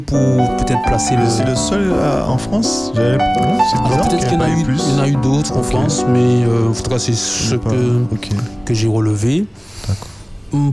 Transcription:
0.13 G2 B3 D5
0.38 F#5
0.48 G3 B3 F#4
0.74 A5
0.84 D2 G5
1.07 F#5
1.17 G3 B3 G5
1.22 F#4
1.39 E5
1.56 D2
1.91 C4 D4 E4 F#4
2.28 A1
2.64 C4 D4 E4 F#4
2.96 D5
3.00 G2
3.19 F#5
3.36 G3 B3 F#4
3.59 A5
3.72 D2
3.91 G5
4.04 G3 B3 F#4 F#5
4.29 G5
4.43 D2
4.78 G3 B3 F#4
5.14 D2
5.50 G3 B3 F#4
5.74 G2
5.82 G3
5.90 B3
5.98 F#4

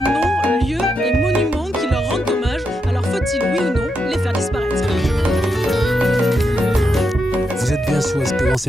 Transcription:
0.05 A#3 D4 F4 A#4 G#5, davul high
0.23 F2, davul high
0.42 A#3 D4 F4 A#4, davul high
0.61 A#1, davul low
0.78 A#3 D4 F4 A#4, davul high
0.83 G5
0.95 A#3 D4 F4 A#4 D#5
1.05 davul high
1.14 G#1, davul low
1.33 B3 D#4 G#4 B4, davul high
1.53 D#2, davul high
1.73 B3 D#4 G#4 B4 E5, davul high
1.90 G#1, davul low
1.94 D#5
2.09 B3 D#4 G#4 B4 D5, davul high
2.16 B4
2.23 B3 D#4 G#4 B4 D5
2.28 davul high
2.44 B1 B4, davul low
2.64 F#3 B3 D#4 F#4 G#4, davul high
2.83 F#2, davul high
2.93 davul high
3.04 F#3 B3 D#4 F#4 B4, davul high
3.21 B1 C#5, davul low
3.41 F#3 B3 D#4 F#4, davul high
3.57 F#3 B3 D#4 F#4 B4, davul high
3.67 davul high
3.74 B1 A#4, davul low
3.89 C#5
3.95 F#3 B3 D#4 F#4 B4, davul high
4.13 F#2 A#4, davul high
4.23 davul high
4.33 F#3 B3 D#4 F#4 G#4, davul high
4.51 B1 G#4, davul low
4.71 F#3 B3 D#4 F#4, davul high
4.88 F#3 B3 D#4 F#4, davul high
4.97 davul high
5.04 F#1 A#4, davul low
5.25 F#3 A#3 C#4 F#4, davul high
5.30 F#4
5.43 C#2, davul high
5.54 davul high
5.64 F#3 A#3 C#4 F#4 A#4, davul high
5.82 F#1 B4, davul low
6.01 F#3 A#3 C#4 F#4, davul high
6.18 F#3 A#3 C#4 F#4 A#4, davul high
6.28 davul high
6.36 F#1 G#4, davul low
6.47 davul high
6.56 F#3 A#3 C#4 F#4 A#4, davul high
6.74 C#2 G#4, davul high
6.85 davul high
6.93 F#3 A#3 C#4 F#4, davul high
6.99 F#4
7.13 F#1, davul low
7.18 F#4
7.32 F#3 A#3 C#4 F#4, davul high
7.43 davul high
7.48 F#3 A#3 C#4 F#4 C#5, davul high
7.53 B4
7.59 davul high
7.66 B1 D#5, davul low
7.86 F#3 B3 D#4 F#4, davul high
7.91 A#4
8.04 F#2, davul high
8.15 davul high
8.20 C#5
8.25 F#3 B3 D#4 F#4, davul high
8.29 B4
8.44 B1 C#5, davul low
8.49 B4

